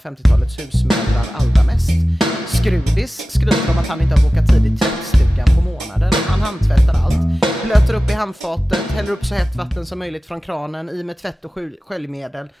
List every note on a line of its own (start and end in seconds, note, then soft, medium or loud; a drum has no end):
0.25 0.37 E1 medium
0.25 kick loud
0.25 closed hi-hat medium
0.58 closed hi-hat medium
0.74 0.86 B1 medium
0.90 snare loud
0.90 closed hi-hat medium
1.07 1.19 G#1 medium
1.23 closed hi-hat medium
1.39 1.52 B1 medium
1.39 closed hi-hat soft
1.55 kick medium
1.55 closed hi-hat medium
1.72 1.84 E1 medium
1.88 2.13 E2 medium
1.88 closed hi-hat medium
2.20 snare loud
2.20 closed hi-hat medium
2.53 2.78 A#1 medium
2.53 closed hi-hat medium
2.86 2.98 A1 medium
2.86 closed hi-hat medium
3.19 closed hi-hat medium
3.35 3.47 C2 medium
3.51 snare loud
3.51 closed hi-hat medium
3.68 3.80 B1 medium
3.83 closed hi-hat medium
4.00 4.12 C2 medium
4.16 kick medium
4.16 closed hi-hat medium
4.33 4.45 A1 medium
4.49 4.73 A2 medium
4.49 kick loud
4.49 closed hi-hat medium
4.81 snare loud
4.81 closed hi-hat medium
5.14 5.39 F1 medium
5.14 kick medium
5.14 closed hi-hat medium
5.47 5.59 E1 loud
5.47 kick loud
5.47 closed hi-hat medium
5.80 closed hi-hat medium
5.96 6.08 G#1 medium
6.12 snare medium
6.12 closed hi-hat medium
6.28 6.41 F#1 medium
6.45 closed hi-hat medium
6.61 6.73 G#1 medium
6.77 kick medium
6.77 closed hi-hat medium
6.93 7.11 E1 medium
6.93 closed hi-hat soft
7.10 7.34 E2 medium
7.10 closed hi-hat medium
7.42 snare loud
7.42 closed hi-hat medium
7.75 8.12 B1 medium
7.75 kick medium
7.75 closed hi-hat medium
8.08 closed hi-hat medium
8.40 closed hi-hat medium
8.57 8.69 F#1 medium
8.73 snare medium
8.73 closed hi-hat medium
8.89 9.02 C#2 medium
9.05 closed hi-hat medium
9.22 9.34 B1 medium
9.38 kick medium
9.38 closed hi-hat medium
9.55 9.67 B2 medium
9.71 9.83 B1 medium
9.71 kick medium
9.71 closed hi-hat medium
9.87 9.99 D#2 medium
10.04 10.16 C#2 medium
10.04 high tom soft
10.36 10.48 B1 medium
10.36 mid tom medium
10.53 10.65 B1 medium
10.53 floor tom medium